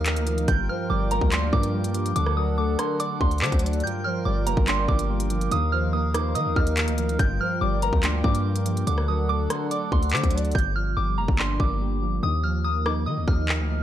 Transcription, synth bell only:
0.00 0.44 F6 medium
0.48 0.64 G6 medium
0.69 0.85 F6 medium
0.90 1.06 D6 medium
1.11 1.27 A#5 medium
1.32 1.48 C6 medium
1.53 2.12 D6 loud
2.16 2.32 D6 medium
2.37 2.53 D#6 medium
2.58 2.74 D6 medium
2.79 2.95 C6 medium
3.00 3.16 D6 medium
3.21 3.37 C6 medium
3.42 3.58 D6 medium
3.84 3.99 G6 medium
4.04 4.20 F6 medium
4.25 4.41 D6 medium
4.47 4.62 A#5 medium
4.68 4.84 C6 medium
4.89 5.48 D6 medium
5.52 5.68 D#6 loud
5.72 5.88 F6 medium
5.93 6.09 D#6 medium
6.14 6.30 D6 medium
6.35 6.51 D#6 medium
6.56 7.16 F6 medium
7.19 7.35 G6 medium
7.41 7.56 F6 medium
7.61 7.77 D6 medium
7.83 7.98 A#5 medium
8.03 8.19 C6 medium
8.24 8.83 D6 medium
8.87 9.03 D6 medium
9.08 9.24 D#6 medium
9.29 9.45 D6 medium
9.50 9.66 C6 medium
9.71 9.87 D6 medium
9.92 10.08 C6 medium
10.13 10.29 D6 medium
10.55 10.71 G6 medium
10.76 10.92 F6 medium
10.97 11.13 D6 medium
11.18 11.34 A#5 medium
11.39 11.55 C6 medium
11.60 12.19 D6 medium
12.23 12.39 D#6 loud
12.44 12.59 F6 medium
12.64 12.80 D#6 medium
12.86 13.02 D6 medium
13.06 13.22 D#6 medium
13.28 13.82 F6 medium

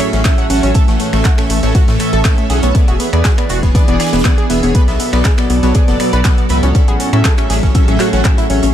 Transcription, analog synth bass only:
0.13 0.23 A1 medium
0.50 0.61 A1 loud
0.63 0.73 A1 medium
0.88 0.98 A1 medium
1.13 1.23 A1 medium
1.50 1.61 A1 medium
1.63 1.73 A1 medium
1.88 1.98 A2 medium
2.13 2.23 A1 medium
2.50 2.61 B1 loud
2.63 2.73 B1 medium
2.88 2.98 E1 medium
3.13 3.23 E2 medium
3.50 3.61 E1 medium
3.63 3.73 E1 medium
3.88 3.98 E1 medium
4.13 4.23 E1 medium
4.50 4.61 E1 loud
4.63 4.73 E1 medium
4.88 4.98 B1 medium
5.13 5.23 B1 medium
5.50 5.61 B1 medium
5.63 5.73 B1 medium
5.88 5.98 F#1 medium
6.13 6.23 B1 medium
6.50 6.61 C#2 loud
6.63 6.73 C#2 medium
6.88 6.98 A1 medium
7.13 7.23 A2 medium
7.50 7.61 A1 medium
7.63 7.73 A1 medium
7.88 7.98 A1 medium
8.13 8.23 A1 medium
8.50 8.61 A1 loud
8.63 8.73 A1 medium

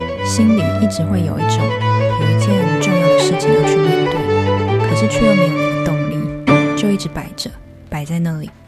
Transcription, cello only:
0.00 0.13 E2 medium
0.18 0.54 G2 medium
0.59 0.95 G2 medium
1.00 1.35 G2 medium
1.40 1.76 A2 medium
1.80 2.16 A2 medium
2.21 2.57 A2 medium
2.61 2.97 D3 medium
3.02 3.39 D3 medium
3.44 3.80 D3 medium
3.84 4.23 D3 medium
4.26 4.70 G2 medium
4.69 5.12 A2 medium
5.13 6.24 D3 medium
6.48 6.72 D3 loud

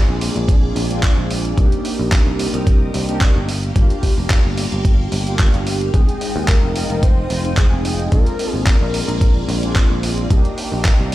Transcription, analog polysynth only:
0.00 0.86 G#3 medium
0.00 0.87 C4 medium
0.00 0.87 D4 medium
0.00 0.87 F4 medium
0.89 1.54 G#3 medium
0.89 1.54 C4 medium
0.89 1.55 D4 medium
0.89 1.55 F4 loud
1.56 3.05 A#3 medium
1.56 3.05 D4 medium
1.56 3.05 D#4 medium
1.56 3.05 G4 medium
3.08 3.47 A#3 medium
3.08 3.47 D4 medium
3.08 3.47 D#4 medium
3.08 3.47 G4 loud
3.75 5.23 A#3 medium
3.75 5.23 D4 medium
3.75 5.24 F4 medium
3.75 5.24 G4 medium
5.26 5.91 A#3 medium
5.26 5.91 D4 medium
5.26 5.91 F4 medium
5.26 5.91 G4 loud
5.93 7.41 G#3 medium
5.93 7.41 C4 medium
5.93 7.41 D#4 medium
5.93 7.42 G5 medium
7.44 8.09 G#3 loud
7.44 8.09 C4 medium
7.44 8.09 D#4 medium
7.44 8.10 G5 loud
8.11 9.59 G#3 medium
8.11 9.59 C4 medium
8.11 9.60 D4 medium
8.11 9.60 F4 medium
9.62 10.27 G#3 loud
9.62 10.27 C4 medium
9.62 10.27 D4 medium
9.62 10.28 F4 loud
10.29 11.15 A#3 medium
10.29 11.15 D4 medium
10.29 11.15 D#4 medium
10.29 11.15 G4 medium

